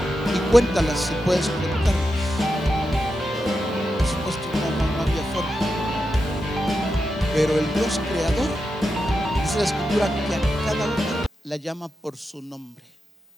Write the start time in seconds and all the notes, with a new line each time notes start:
Already playing: G1
0.00 G2 D3 G4 A#4
0.25 B1 G2 E3 G4, snare, open hi-hat
0.29 A#4
0.52 G2 E3 B4, kick
0.79 A#1 G2 D3, kick, open hi-hat
1.04 G2 D3
1.31 D2 G2 E3, snare
1.46 snare
1.59 G2 E3, mid tom
1.72 floor tom
1.85 C2 C3 G3, kick, open hi-hat, crash
2.12 C3 G3
2.38 D#2 C3 A3 G5, snare, open hi-hat
2.55 D5
2.64 C3 A3, kick
2.70 G5
2.82 D5
2.92 A#2 C3 G3 G5, kick, open hi-hat
3.09 D5
3.19 C3 G3 C5
3.33 snare
3.46 G2 C3 A3, snare, open hi-hat
3.72 C3 A3
3.99 E2 C3 G3, kick, open hi-hat
4.26 C3 G3, muted fingered electric bass stroke
4.52 D2 C3 A3, snare, open hi-hat
4.79 C3 A3, kick
5.07 C2 C3 G3, kick, open hi-hat
5.34 C3 G3 C6
5.49 A5
5.60 A1 C3 A3, snare, open hi-hat
5.87 C3 A3
6.13 G1 G2 D3, kick, open hi-hat
6.41 G2 D3
6.57 G5
6.67 B1 G2 E3, snare, open hi-hat
6.83 E5
6.94 G2 E3, muted fingered electric bass stroke, kick
7.10 D5
7.21 A#1 G2 D3 D5, kick, open hi-hat
7.47 G2 D3 D5
7.62 snare
7.75 C2 G2 E3, snare, open hi-hat
8.02 G2 E3
8.27 B1 G2 D3, kick, open hi-hat
8.55 G2 D3, muted fingered electric bass stroke
8.82 A#1 G2 E3, snare, open hi-hat
8.96 A#5
9.08 G2 E3 G5, kick
9.25 A#5
9.34 D2 G2 D3 G5, kick, open hi-hat
9.51 F5
9.62 G2 D3 G5
9.79 F5
9.88 C#2 G2 E3 D5, snare, open hi-hat
10.04 F5
10.15 G2 E3 D5
10.31 C5
10.42 D2 D3 A3 D5, kick, open hi-hat
10.58 C#5
10.70 D3 A3 C5
10.85 A#4
10.97 E2 D3 B3 C5, snare, open hi-hat
11.12 A#4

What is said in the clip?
y cuéntalas si puedes contarlas. Eh, por supuesto, no, no, no había forma. Pero el Dios creador, dice la escritura, que a cada una la llama por su nombre.